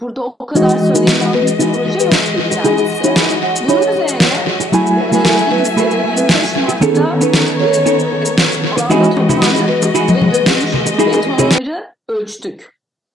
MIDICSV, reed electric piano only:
0, 0, Header, 1, 2, 480
1, 0, Start_track
1, 0, Key_signature, 4, "major"
1, 0, Tempo, 521739
1, 512, Time_signature, 4, 2, 24, 8
1, 10656, End_track
2, 0, Start_track
2, 0, Title_t, "Reed electric piano"
2, 0, Program_c, 0, 4
2, 504, Note_on_c, 0, 52, 66
2, 509, Note_on_c, 0, 56, 60
2, 515, Note_on_c, 0, 75, 61
2, 522, Note_on_c, 0, 66, 73
2, 4319, Note_off_c, 0, 52, 0
2, 4322, Note_off_c, 0, 56, 0
2, 4325, Note_off_c, 0, 75, 0
2, 4328, Note_off_c, 0, 66, 0
2, 4345, Note_on_c, 0, 54, 68
2, 4351, Note_on_c, 0, 57, 62
2, 4357, Note_on_c, 0, 64, 63
2, 4364, Note_on_c, 0, 80, 74
2, 6240, Note_off_c, 0, 54, 0
2, 6243, Note_off_c, 0, 57, 0
2, 6246, Note_off_c, 0, 64, 0
2, 6250, Note_off_c, 0, 80, 0
2, 6264, Note_on_c, 0, 51, 68
2, 6270, Note_on_c, 0, 59, 61
2, 6276, Note_on_c, 0, 61, 63
2, 6282, Note_on_c, 0, 69, 76
2, 8159, Note_off_c, 0, 51, 0
2, 8163, Note_off_c, 0, 59, 0
2, 8165, Note_off_c, 0, 61, 0
2, 8169, Note_off_c, 0, 69, 0
2, 8184, Note_on_c, 0, 52, 68
2, 8189, Note_on_c, 0, 56, 61
2, 8195, Note_on_c, 0, 75, 62
2, 8201, Note_on_c, 0, 66, 76
2, 10656, Note_off_c, 0, 52, 0
2, 10656, Note_off_c, 0, 56, 0
2, 10656, Note_off_c, 0, 66, 0
2, 10656, Note_off_c, 0, 75, 0
2, 10656, End_track
0, 0, End_of_file